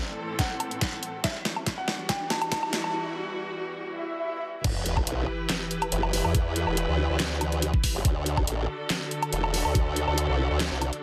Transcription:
Already playing: A2 E3 C4 A4, riser
0.39 F#5, kick, snare, closed hi-hat
0.60 closed hi-hat, low woodblock
0.71 closed hi-hat
0.81 kick, snare, closed hi-hat
1.03 closed hi-hat
1.24 E2 E3 G3 F#4 E5, kick, snare, closed hi-hat
1.45 snare, closed hi-hat
1.56 low woodblock
1.67 kick, snare, closed hi-hat
1.78 F#5
1.88 snare
2.09 G5, kick, snare, closed hi-hat
2.30 A5, snare, closed hi-hat
2.42 closed hi-hat, low woodblock
2.52 A5, kick, snare, closed hi-hat
2.63 low woodblock
2.73 snare, closed hi-hat
2.84 A5, low woodblock
3.79 swell
4.64 E1 E3 E4 G4 B4, kick, closed hi-hat, crash, sub drop
4.86 closed hi-hat
4.97 kick, low woodblock
5.07 B1, closed hi-hat
5.49 snare, clap, closed hi-hat
5.71 closed hi-hat
5.82 closed hi-hat, low woodblock
5.92 F#1, closed hi-hat
6.03 low woodblock
6.13 open hi-hat
6.25 E2, low woodblock
6.35 kick, closed hi-hat
6.56 closed hi-hat
6.67 E1, low woodblock
6.77 closed hi-hat
6.88 D2
7.10 D2
7.20 snare, clap, closed hi-hat
7.41 closed hi-hat, low woodblock
7.52 closed hi-hat
7.62 closed hi-hat
7.74 kick
7.84 kick, open hi-hat
7.95 G1
8.05 D2 D3 D4 F#4 A4, kick, closed hi-hat
8.26 closed hi-hat
8.37 kick, low woodblock
8.47 A1, closed hi-hat
8.90 snare, clap, closed hi-hat
9.11 closed hi-hat
9.23 closed hi-hat, low woodblock
9.33 E1, closed hi-hat
9.44 low woodblock
9.54 open hi-hat
9.65 D2, low woodblock
9.75 kick, closed hi-hat
9.96 closed hi-hat
10.08 D2, low woodblock
10.18 closed hi-hat
10.29 C2
10.50 D2
10.60 snare, clap, closed hi-hat
10.71 C2
10.82 closed hi-hat, low woodblock
10.93 closed hi-hat

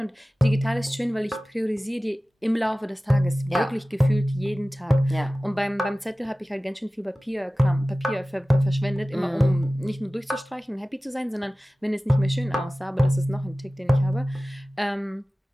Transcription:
0.41 darbuka dum
0.63 darbuka ka
0.87 darbuka ka
1.32 darbuka tek
1.77 darbuka ka
2.66 darbuka ka
3.10 darbuka dum
3.55 darbuka tek
4.00 darbuka dum
4.46 darbuka ka
4.91 darbuka dum
5.13 darbuka ka
5.35 darbuka ka
5.80 darbuka tek
6.25 darbuka ka
7.16 darbuka ka
7.60 darbuka dum
8.05 darbuka tek
8.50 darbuka dum
8.96 darbuka ka
9.41 darbuka dum
9.63 darbuka ka
9.86 darbuka ka
10.30 darbuka tek
11.43 darbuka ka
12.10 darbuka dum
12.54 darbuka tek
12.99 darbuka dum
13.89 darbuka dum
14.13 darbuka ka
14.35 darbuka ka

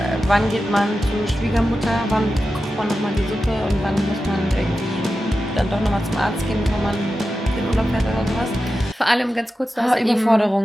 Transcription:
Already playing: B1 E3 G4
0.00 B3 E4
0.23 G1 G3 A3 D4, kick, crash
0.27 G4
0.50 A3 D4 G4, ride
0.76 G3 A3 D4 G4, snare, ride
1.02 D4 G4, kick, ride
1.07 A3
1.29 G1, kick, ride
1.56 kick, ride
1.83 G3 A3 D4 G4, snare, ride
2.10 C2 A3 D4 G4, ride
2.36 D2 D3 A3 D4 F#4, kick, ride
2.63 A3 D4 F#4, ride
2.90 D3 A3 D4 F#4, snare, ride
3.17 A3 D4 F#4, kick, ride
3.44 D2, kick, ride
3.70 kick, ride
3.97 D3 A3 D4 F#4, snare, ride
4.24 E2 A3 D4 F#4, ride
4.51 A1 A2 E3 A3 C4 E4, kick, ride
4.78 A3 C4 E4, ride
5.04 E3 A3 C4 E4, snare, ride
5.30 A3 C4 E4, kick, ride
5.59 A1, kick, ride
5.86 kick, ride
6.11 E3 A3 C4 E4, snare, ride
6.37 F#1 A3 C4 E4, ride
6.65 E1 E3 G3 B3 E4, kick, ride
6.93 G3 B3 E4, ride
7.19 E3 G3 B3 E4, snare, ride
7.46 G3 B3 E4, kick, ride
7.73 E1, kick, ride
8.00 kick, ride
8.27 E3 G3 B3 E4, snare, ride
8.53 B1 G3 B3 E4, ride
8.79 G1 G3 A3 D4 G4, kick, crash

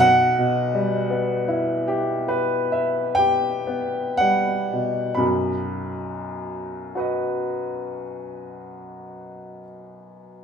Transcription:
Already playing: B1
0.00 F#5
0.38 B2
0.74 G3
1.10 B3
1.48 E4
1.88 G4
2.28 B4
2.72 E5
3.15 G4 G5
3.67 B3
4.17 G3 F#5
4.73 B2
5.15 B1 F#2 B5
6.95 F#4 B4 D#5

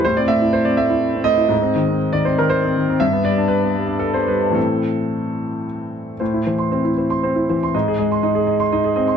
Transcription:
0.05 A2 C5
0.17 C4 D5
0.28 A3 E5
0.42 E4
0.53 C5
0.65 C4 D5
0.77 A3 E5
0.90 E4
1.15 C4
1.24 A3 D#5
1.38 E4
1.49 G#2
1.62 C4
1.75 D#3
1.88 C4
2.13 D#3 D5
2.25 C4 C5
2.38 D#3 A#4
2.50 C5
2.65 C4
2.77 D#3
2.89 C4
3.00 G2 E5
3.13 B3
3.25 G3 D5
3.37 D4
3.48 B4
3.64 B3
3.75 G3
3.87 D4
3.99 A4
4.14 B3 C5
4.27 G3 B4
4.41 D4
4.50 A2 E3 C4
4.55 A4
6.20 A2 C5
6.34 E4
6.46 E3 C5
6.59 C6
6.71 C4 C5
6.85 E4
6.98 C5
7.10 C6
7.23 C4 C5
7.36 E4
7.50 E3 C5
7.63 C6
7.74 G#2 D#5
7.88 G#4
7.98 G#3 D#5
8.12 C6
8.23 D#4 D#5
8.35 G#4
8.47 D#5
8.60 C6
8.72 D#4 D#5
8.84 G#4
8.96 C4 D#5
9.08 C6

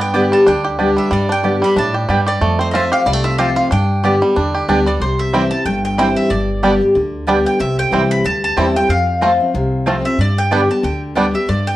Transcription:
Already playing: G2 D4
0.00 B3 G5
0.14 D3 G3 B3 G4 D5 G5
0.32 G3 A5
0.46 D2 D3 D4 G5
0.64 G4
0.79 D3 G3 B3 D4 G4 D5 G5
0.97 G3 E5
1.11 G2 G3 D5
1.29 D4 G5
1.43 D3 G3 B3 G4 D5 G5
1.62 G3 B3 G4 B5
1.76 A2 D4 A5
1.94 G4
2.09 G2 G3 B3 G4 D5 G5
2.26 G4 D5
2.41 F2 A3
2.59 C4 C5
2.71 F3 A3 C4 F4 C5 D#5 E5 A5
2.76 F4
2.92 G4 F5
3.06 C2 C3 G3 D5
3.13 A3
3.24 F4 E5
3.38 F3 A3 C4 F4 G4 C5 F5 A5
3.56 F4 F5
3.71 G2 D4 G5
4.03 D3 G3 B3 G4 D5 G5
4.21 G3 B3 G4
4.36 E2 D3 D4
4.54 G4
4.68 D2 D3 G3 B3 D4 G4 D5 G5
4.86 G3 G4 D5
5.00 C2 C3 C5
5.19 E5
5.33 E3 G3 C4 E4 C5 G5
5.51 C4 E4 A5
5.65 G1 G2 G5
5.85 G5
5.98 E3 G3 C4 E4 C5 G5
6.16 E5
6.30 G1 G2 D5
6.63 D3 G3 B3 D4 G4 D5 G5
6.81 B3 G4
6.95 D2 D3
7.26 D3 G3 B3 D4 G4 D5 G5
7.46 G5
7.59 C2 C3 E5
7.79 G5
7.91 C2 E3 G3 C4 E4 C5 G5
8.11 B5
8.24 D2 G2 A5
8.44 A5
8.56 E2 E3 G3 C4 E4 C5 G5
8.75 C4 E4 G5
8.89 F2 F5
9.21 F3 A3 C4 F4 C5 A5
9.40 C4 F4
9.54 C2 C3
9.86 F3 A3 C4 F4 C5 A5
10.05 C4 F4 E5
10.18 G2 D5
10.39 G5
10.51 D3 G3 B3 D4 G4 D5 G5
10.69 B3 G4 A5
10.84 D2 D3 G5
11.15 D3 G3 B3 D4 G4 D5 G5
11.34 B3 G4 E5
11.49 G2 D5
11.67 G5

